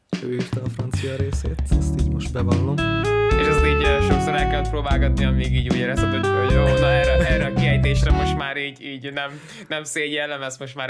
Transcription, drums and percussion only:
0.13 snare medium
0.39 snare medium
0.53 high tom medium
0.66 high tom medium
0.80 high tom medium
0.93 mid tom medium
1.20 mid tom medium
1.33 floor tom medium
1.45 floor tom medium
1.59 floor tom medium
1.72 kick loud
1.72 closed hi-hat medium
1.99 closed hi-hat medium
2.25 closed hi-hat medium
2.51 snare loud
2.51 closed hi-hat medium
2.78 closed hi-hat medium
3.05 closed hi-hat medium
3.31 kick loud
3.31 closed hi-hat medium
3.58 closed hi-hat soft
3.85 closed hi-hat medium
4.11 kick medium
4.11 snare medium
4.11 closed hi-hat medium
4.38 closed hi-hat medium
4.65 closed hi-hat medium
4.91 kick medium
4.91 closed hi-hat medium
5.17 closed hi-hat soft
5.44 closed hi-hat soft
5.71 snare loud
5.71 closed hi-hat medium
5.97 closed hi-hat soft
6.24 closed hi-hat medium
6.50 kick loud
6.50 closed hi-hat medium
6.77 closed hi-hat medium
7.04 closed hi-hat medium
7.30 kick medium
7.30 snare medium
7.57 snare medium
7.70 mid tom medium
7.84 floor tom medium
7.97 kick medium
8.10 kick medium
8.10 crash medium

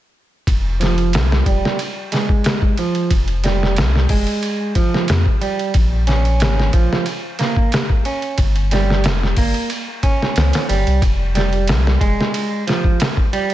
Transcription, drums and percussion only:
0.47 kick loud
0.47 ride medium
0.81 snare soft
0.81 ride medium
0.98 ride soft
1.13 snare loud
1.13 ride medium
1.32 snare soft
1.46 kick medium
1.46 ride medium
1.65 snare medium
1.79 ride medium
2.12 snare soft
2.12 ride medium
2.29 kick medium
2.44 snare loud
2.44 ride medium
2.62 kick medium
2.77 ride medium
2.95 ride soft
3.11 kick medium
3.11 ride medium
3.28 ride soft
3.44 snare medium
3.44 ride medium
3.63 snare soft
3.76 snare loud
3.76 ride medium
3.96 snare soft
4.09 kick medium
4.09 open hi-hat medium
4.27 ride soft
4.43 ride medium
4.75 kick medium
4.75 ride medium
4.94 snare soft
5.08 snare loud
5.08 ride medium
5.26 kick medium
5.42 ride medium
5.59 ride soft
5.74 kick medium
5.74 ride medium
6.07 snare soft
6.07 ride medium
6.25 ride soft
6.40 snare loud
6.40 ride medium
6.59 snare soft
6.73 kick medium
6.73 ride medium
6.93 snare soft
7.06 ride medium
7.39 snare soft
7.39 ride medium
7.56 kick medium
7.72 snare loud
7.72 ride medium
7.90 kick medium
8.05 ride medium
8.22 ride soft
8.38 kick medium
8.38 ride medium
8.56 ride soft
8.71 snare medium
8.71 ride medium
8.90 snare soft
9.04 snare loud
9.04 ride medium
9.23 snare soft
9.37 kick medium
9.37 open hi-hat medium
9.54 ride soft
9.70 ride medium
10.03 kick medium
10.03 ride medium
10.22 snare soft
10.36 snare medium
10.36 ride medium
10.53 snare medium
10.53 ride medium
10.69 ride medium
10.87 ride soft
11.02 kick loud
11.02 ride medium
11.35 snare soft
11.35 ride medium
11.53 ride soft
11.67 snare loud
11.67 ride medium
11.87 snare soft
12.01 kick medium
12.01 ride medium
12.21 snare medium
12.34 ride medium
12.68 snare soft
12.68 ride medium
12.84 kick medium
13.00 snare loud
13.00 ride medium
13.17 kick medium
13.33 ride medium
13.50 ride soft

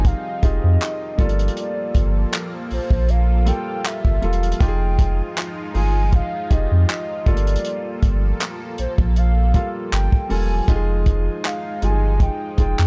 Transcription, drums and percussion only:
0.05 kick loud
0.05 closed hi-hat medium
0.43 kick loud
0.43 closed hi-hat medium
0.81 clap loud
0.81 closed hi-hat medium
1.19 kick loud
1.19 closed hi-hat soft
1.19 open hi-hat medium
1.29 closed hi-hat medium
1.39 closed hi-hat medium
1.48 closed hi-hat medium
1.57 closed hi-hat medium
1.95 kick medium
1.95 closed hi-hat medium
2.33 clap loud
2.33 closed hi-hat medium
2.71 open hi-hat soft
2.91 kick loud
3.09 closed hi-hat medium
3.47 closed hi-hat medium
3.85 clap loud
3.85 closed hi-hat medium
4.05 kick medium
4.22 closed hi-hat soft
4.22 open hi-hat medium
4.33 closed hi-hat soft
4.43 closed hi-hat medium
4.52 closed hi-hat medium
4.61 kick loud
4.61 closed hi-hat medium
4.99 kick medium
4.99 closed hi-hat medium
5.37 clap loud
5.37 closed hi-hat medium
5.75 open hi-hat soft
6.13 kick loud
6.13 closed hi-hat medium
6.51 kick loud
6.51 closed hi-hat medium
6.89 clap loud
6.89 closed hi-hat medium
7.26 kick loud
7.26 closed hi-hat soft
7.26 open hi-hat medium
7.37 closed hi-hat medium
7.47 closed hi-hat medium
7.56 closed hi-hat medium
7.65 closed hi-hat medium
8.02 kick medium
8.02 closed hi-hat medium
8.40 clap loud
8.40 closed hi-hat medium
8.78 closed hi-hat medium
8.98 kick loud
9.16 closed hi-hat medium
9.54 kick loud
9.54 closed hi-hat medium
9.92 clap loud
9.92 closed hi-hat medium
10.12 kick medium
10.30 open hi-hat medium
10.68 kick loud
10.68 closed hi-hat medium
11.06 kick medium
11.06 closed hi-hat medium
11.44 clap loud
11.44 closed hi-hat medium
11.82 closed hi-hat medium
12.20 kick loud
12.20 closed hi-hat medium
12.58 kick loud
12.58 closed hi-hat medium
12.79 clap medium

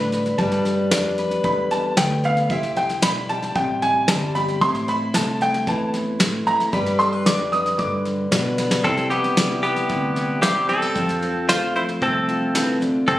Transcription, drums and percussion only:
0.12 snare soft
0.26 snare soft
0.38 kick loud
0.38 snare soft
0.52 snare soft
0.65 snare soft
0.91 snare loud
0.91 hi-hat pedal medium
1.18 snare soft
1.31 snare soft
1.44 kick loud
1.44 snare soft
1.71 snare soft
1.97 snare loud
1.97 hi-hat pedal medium
2.24 snare soft
2.37 snare soft
2.50 kick loud
2.50 snare soft
2.63 snare soft
2.76 snare soft
2.89 snare soft
3.02 snare loud
3.02 hi-hat pedal medium
3.29 snare soft
3.42 snare soft
3.55 kick loud
3.55 snare soft
3.82 snare soft
4.08 snare loud
4.08 hi-hat pedal medium
4.35 snare soft
4.48 snare soft
4.61 kick loud
4.61 snare soft
4.75 snare soft
4.88 snare soft
5.14 snare loud
5.14 hi-hat pedal medium
5.41 snare soft
5.54 snare soft
5.67 kick loud
5.67 snare soft
5.94 snare soft
6.20 snare loud
6.20 hi-hat pedal medium
6.47 snare soft
6.60 snare soft
6.73 kick loud
6.73 snare soft
6.86 snare soft
7.00 snare soft
7.26 snare loud
7.26 hi-hat pedal medium
7.53 snare soft
7.66 snare soft
7.79 kick loud
7.79 snare soft
8.05 snare soft
8.32 snare loud
8.32 hi-hat pedal medium
8.58 snare medium
8.71 snare medium
8.84 kick medium
8.84 snare soft
8.97 snare soft
9.11 snare soft
9.24 snare soft
9.37 snare loud
9.37 hi-hat pedal medium
9.63 snare soft
9.76 snare soft
9.89 kick loud
9.89 snare soft
10.16 snare soft
10.43 snare loud
10.43 hi-hat pedal medium
10.69 snare soft
10.82 snare soft
10.95 kick loud
10.95 snare soft
11.09 snare soft
11.22 snare soft
11.49 snare loud
11.49 hi-hat pedal medium
11.76 snare soft
11.89 snare soft
12.02 kick loud
12.02 snare soft
12.29 snare soft
12.55 snare medium
12.55 hi-hat pedal medium
12.82 snare soft
13.08 kick loud
13.08 snare soft

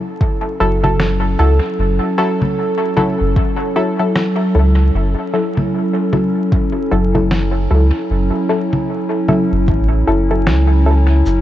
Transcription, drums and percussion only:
0.21 kick medium
0.84 low conga medium
1.00 snare medium
2.42 low conga medium
2.97 low conga medium
3.36 kick loud
4.15 snare medium
5.57 low conga medium
6.13 low conga medium
6.52 kick loud
7.15 low conga medium
7.31 snare medium
8.73 low conga medium
9.28 low conga medium
9.68 kick loud
10.47 snare medium
11.26 cabasa soft

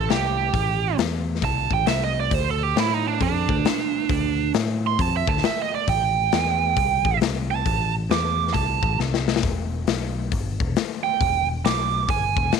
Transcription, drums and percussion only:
0.10 snare medium
0.10 open hi-hat soft
0.54 kick loud
0.54 open hi-hat soft
0.98 snare loud
0.98 open hi-hat medium
1.35 snare soft
1.42 kick loud
1.42 open hi-hat medium
1.71 kick loud
1.86 snare loud
1.86 open hi-hat medium
2.31 kick loud
2.31 open hi-hat medium
2.76 snare loud
2.76 open hi-hat medium
3.21 kick loud
3.21 open hi-hat medium
3.49 kick loud
3.65 snare loud
3.65 open hi-hat medium
4.09 kick loud
4.09 open hi-hat medium
4.54 snare loud
4.54 open hi-hat medium
4.99 kick loud
4.99 open hi-hat medium
5.27 kick loud
5.37 snare soft
5.43 snare loud
5.43 open hi-hat medium
5.88 kick loud
5.88 open hi-hat medium
6.32 snare loud
6.32 open hi-hat medium
6.77 kick loud
6.77 open hi-hat medium
7.05 kick loud
7.21 snare loud
7.21 open hi-hat medium
7.66 kick loud
7.66 open hi-hat medium
8.11 snare loud
8.11 open hi-hat medium
8.48 snare soft
8.54 kick medium
8.54 open hi-hat medium
8.83 kick loud
9.00 snare medium
9.14 snare medium
9.28 snare medium
9.36 snare medium
9.43 kick loud
9.43 open hi-hat medium
9.87 snare loud
9.87 open hi-hat medium
10.32 kick loud
10.32 open hi-hat medium
10.60 kick loud
10.76 snare loud
10.76 open hi-hat medium
11.21 kick loud
11.21 open hi-hat medium
11.65 snare loud
11.65 open hi-hat medium
12.09 kick loud
12.09 open hi-hat medium
12.37 kick loud
12.52 snare loud
12.52 open hi-hat soft

